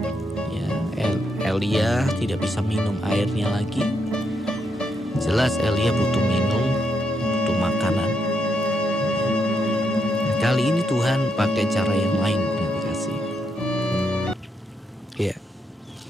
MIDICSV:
0, 0, Header, 1, 5, 480
1, 0, Start_track
1, 0, Tempo, 687285
1, 721, Time_signature, 3, 2, 24, 8
1, 6954, Tempo, 717703
1, 9881, End_track
2, 0, Start_track
2, 0, Title_t, "Violin"
2, 0, Program_c, 0, 40
2, 24, Note_on_c, 0, 73, 45
2, 80, Note_off_c, 0, 73, 0
2, 254, Note_on_c, 0, 73, 44
2, 310, Note_off_c, 0, 73, 0
2, 483, Note_on_c, 0, 73, 47
2, 539, Note_off_c, 0, 73, 0
2, 723, Note_on_c, 0, 74, 56
2, 778, Note_off_c, 0, 74, 0
2, 979, Note_on_c, 0, 74, 40
2, 1035, Note_off_c, 0, 74, 0
2, 1216, Note_on_c, 0, 74, 46
2, 1272, Note_off_c, 0, 74, 0
2, 1453, Note_on_c, 0, 74, 46
2, 1509, Note_off_c, 0, 74, 0
2, 1690, Note_on_c, 0, 74, 48
2, 1746, Note_off_c, 0, 74, 0
2, 1937, Note_on_c, 0, 74, 48
2, 1993, Note_off_c, 0, 74, 0
2, 2171, Note_on_c, 0, 74, 58
2, 2227, Note_off_c, 0, 74, 0
2, 2410, Note_on_c, 0, 74, 45
2, 2466, Note_off_c, 0, 74, 0
2, 2657, Note_on_c, 0, 74, 59
2, 2713, Note_off_c, 0, 74, 0
2, 2886, Note_on_c, 0, 74, 48
2, 2942, Note_off_c, 0, 74, 0
2, 3121, Note_on_c, 0, 74, 51
2, 3177, Note_off_c, 0, 74, 0
2, 3352, Note_on_c, 0, 74, 57
2, 3408, Note_off_c, 0, 74, 0
2, 3592, Note_on_c, 0, 73, 75
2, 5005, Note_off_c, 0, 73, 0
2, 5035, Note_on_c, 0, 73, 74
2, 7877, Note_off_c, 0, 73, 0
2, 7911, Note_on_c, 0, 73, 57
2, 9205, Note_off_c, 0, 73, 0
2, 9376, Note_on_c, 0, 74, 55
2, 9838, Note_on_c, 0, 78, 64
2, 9848, Note_off_c, 0, 74, 0
2, 9881, Note_off_c, 0, 78, 0
2, 9881, End_track
3, 0, Start_track
3, 0, Title_t, "Ambient pad"
3, 0, Program_c, 1, 92
3, 0, Note_on_c, 1, 61, 63
3, 0, Note_on_c, 1, 64, 61
3, 0, Note_on_c, 1, 68, 65
3, 691, Note_off_c, 1, 61, 0
3, 691, Note_off_c, 1, 64, 0
3, 691, Note_off_c, 1, 68, 0
3, 716, Note_on_c, 1, 62, 66
3, 717, Note_on_c, 1, 69, 61
3, 718, Note_on_c, 1, 59, 60
3, 3586, Note_off_c, 1, 62, 0
3, 3587, Note_off_c, 1, 59, 0
3, 3587, Note_off_c, 1, 69, 0
3, 3597, Note_on_c, 1, 64, 62
3, 3598, Note_on_c, 1, 68, 61
3, 3599, Note_on_c, 1, 61, 65
3, 5027, Note_off_c, 1, 64, 0
3, 5027, Note_off_c, 1, 68, 0
3, 5032, Note_off_c, 1, 61, 0
3, 5035, Note_on_c, 1, 64, 65
3, 5035, Note_on_c, 1, 68, 65
3, 5041, Note_on_c, 1, 61, 65
3, 7877, Note_off_c, 1, 64, 0
3, 7877, Note_off_c, 1, 68, 0
3, 7880, Note_off_c, 1, 61, 0
3, 7903, Note_on_c, 1, 64, 62
3, 7907, Note_on_c, 1, 61, 58
3, 7907, Note_on_c, 1, 68, 59
3, 9337, Note_off_c, 1, 64, 0
3, 9339, Note_off_c, 1, 61, 0
3, 9339, Note_off_c, 1, 68, 0
3, 9360, Note_on_c, 1, 66, 61
3, 9363, Note_on_c, 1, 62, 66
3, 9364, Note_on_c, 1, 71, 66
3, 9881, Note_off_c, 1, 62, 0
3, 9881, Note_off_c, 1, 66, 0
3, 9881, Note_off_c, 1, 71, 0
3, 9881, End_track
4, 0, Start_track
4, 0, Title_t, "Cello"
4, 0, Program_c, 2, 42
4, 242, Note_on_c, 2, 56, 40
4, 298, Note_off_c, 2, 56, 0
4, 487, Note_on_c, 2, 56, 45
4, 543, Note_off_c, 2, 56, 0
4, 720, Note_on_c, 2, 57, 50
4, 776, Note_off_c, 2, 57, 0
4, 959, Note_on_c, 2, 57, 48
4, 1015, Note_off_c, 2, 57, 0
4, 1198, Note_on_c, 2, 57, 46
4, 1254, Note_off_c, 2, 57, 0
4, 1431, Note_on_c, 2, 57, 54
4, 1487, Note_off_c, 2, 57, 0
4, 1672, Note_on_c, 2, 57, 49
4, 1728, Note_off_c, 2, 57, 0
4, 1911, Note_on_c, 2, 57, 50
4, 1967, Note_off_c, 2, 57, 0
4, 2152, Note_on_c, 2, 57, 53
4, 2208, Note_off_c, 2, 57, 0
4, 2395, Note_on_c, 2, 57, 48
4, 2451, Note_off_c, 2, 57, 0
4, 2635, Note_on_c, 2, 57, 54
4, 2691, Note_off_c, 2, 57, 0
4, 2869, Note_on_c, 2, 57, 55
4, 2925, Note_off_c, 2, 57, 0
4, 3118, Note_on_c, 2, 57, 51
4, 3173, Note_off_c, 2, 57, 0
4, 3350, Note_on_c, 2, 57, 56
4, 3406, Note_off_c, 2, 57, 0
4, 3594, Note_on_c, 2, 56, 64
4, 5006, Note_off_c, 2, 56, 0
4, 5040, Note_on_c, 2, 56, 67
4, 7879, Note_off_c, 2, 56, 0
4, 7909, Note_on_c, 2, 56, 47
4, 9204, Note_off_c, 2, 56, 0
4, 9369, Note_on_c, 2, 54, 52
4, 9843, Note_on_c, 2, 57, 56
4, 9853, Note_off_c, 2, 54, 0
4, 9881, Note_off_c, 2, 57, 0
4, 9881, End_track
5, 0, Start_track
5, 0, Title_t, "Felt piano"
5, 0, Program_c, 3, 0
5, 0, Control_c, 3, 64, 127
5, 0, Note_on_c, 3, 33, 56
5, 0, Note_on_c, 3, 40, 39
5, 694, Note_off_c, 3, 33, 0
5, 719, Note_on_c, 3, 35, 59
5, 721, Note_off_c, 3, 40, 0
5, 734, Control_c, 3, 64, 0
5, 842, Control_c, 3, 64, 127
5, 1197, Note_on_c, 3, 42, 45
5, 2132, Note_off_c, 3, 35, 0
5, 2151, Note_on_c, 3, 35, 61
5, 2176, Control_c, 3, 64, 0
5, 2277, Control_c, 3, 64, 127
5, 2637, Note_on_c, 3, 57, 46
5, 2733, Note_off_c, 3, 42, 0
5, 3556, Note_off_c, 3, 35, 0
5, 3587, Note_off_c, 3, 57, 0
5, 3593, Note_on_c, 3, 40, 59
5, 3601, Control_c, 3, 64, 0
5, 3726, Control_c, 3, 64, 127
5, 4070, Note_on_c, 3, 47, 52
5, 5005, Note_off_c, 3, 40, 0
5, 5032, Note_off_c, 3, 47, 0
5, 5037, Note_on_c, 3, 45, 66
5, 5043, Control_c, 3, 64, 0
5, 5160, Control_c, 3, 64, 127
5, 5515, Note_on_c, 3, 52, 54
5, 6443, Note_off_c, 3, 45, 0
5, 6476, Note_on_c, 3, 45, 68
5, 6480, Control_c, 3, 64, 0
5, 6602, Control_c, 3, 64, 127
5, 6957, Note_on_c, 3, 56, 50
5, 7046, Note_off_c, 3, 52, 0
5, 7879, Note_off_c, 3, 45, 0
5, 7907, Note_on_c, 3, 45, 53
5, 7916, Control_c, 3, 64, 0
5, 8048, Control_c, 3, 64, 127
5, 8401, Note_on_c, 3, 52, 40
5, 8494, Note_off_c, 3, 56, 0
5, 9339, Note_off_c, 3, 45, 0
5, 9367, Note_off_c, 3, 52, 0
5, 9374, Note_on_c, 3, 35, 54
5, 9377, Control_c, 3, 64, 0
5, 9490, Control_c, 3, 64, 127
5, 9600, Note_on_c, 3, 42, 47
5, 9836, Note_on_c, 3, 54, 42
5, 9881, Note_off_c, 3, 35, 0
5, 9881, Note_off_c, 3, 42, 0
5, 9881, Note_off_c, 3, 54, 0
5, 9881, End_track
0, 0, End_of_file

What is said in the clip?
ya El Elia tidak bisa minum airnya lagi jelas Elia butuh minum butuh makanan nah, kali ini Tuhan pakai cara yang lain berarti kasih ya